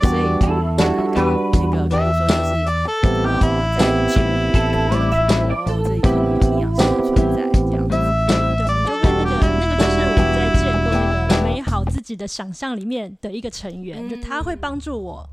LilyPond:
<<
  \new Staff \with { instrumentName = "Clean electric guitar" } { \time 4/4 \key e \minor \tempo 4 = 80 r8 <e' a'>8 <e' a'>8 b'8. r4. r16 | r2 a'8 d''16 e''8 d''16 a'8 | e'2~ e'16 r4. r16 | r1 | }
  \new Staff \with { instrumentName = "Harmonica" } { \time 4/4 \key e \minor d''8 r2 e''4 d''16 a'16~ | a'16 g'16 e'2. r8 | r2 r8 e''4 d''16 a'16~ | a'16 g'16 e'2. r8 | }
  \new Staff \with { instrumentName = "Tine electric piano" } { \time 4/4 \key e \minor <g d' fis'>8 r8 <g d' fis'>4. r4. | <b c' g'>8 r8 <b c' g'>4. r4. | <b c' g'>8 r8 <b c' g'>4. r4. | <g d' fis'>8 r8 <g d' fis'>4. r4. | }
  \new Staff \with { instrumentName = "Clean electric guitar" } { \time 4/4 \key e \minor <e b d' g'>16 <b d' g'>16 r4 <e b d' g'>16 r8. <e b d' g'>16 r16 <e b d' g'>16 r8. | <a, g c' e'>16 <g c' e'>16 r4 <a, g c' e'>16 r8. <a, g c' e'>16 r16 <a, g c' e'>16 r8. | <a, g c' e'>16 <g c' e'>16 r4 <a, g c' e'>16 r8. <a, g c' e'>16 r16 <a, g c' e'>16 r8. | <e b d' g'>16 <b d' g'>16 r4 <e b d' g'>16 r8. <e b d' g'>16 r16 <e b d' g'>16 r8. | }
  \new Staff \with { instrumentName = "Fingered electric bass" } { \clef bass \time 4/4 \key e \minor e,8 e,8. r16 e,16 r16 e,2 | a,,8 a,,4 a,,8 a,,4. a,,8 | a,,8 a,,8. r16 a,,16 r16 a,,2 | e,,8 e,,4 e,,8 e,,4. e,,8 | }
  \new DrumStaff \with { instrumentName = "Drums" } \drummode { \time 4/4 <hh bd>8 <hh bd>8 <hh sn tamb>8 hh8 <hh bd>8 hh8 <hh sn tamb>8 hh8 | <hh bd>8 <hh bd>8 <hh sn tamb>8 <hh bd>8 <hh bd>8 hh8 <hh sn tamb>8 hh8 | <hh bd>8 <hh bd>8 <hh sn tamb>8 <hh bd>8 <hh bd>8 hh8 <hh sn tamb>8 hh8 | <hh bd>8 <hh bd>8 <hh sn tamb>8 <hh bd>8 <hh bd>8 hh8 <hh sn tamb>8 hh8 | }
>>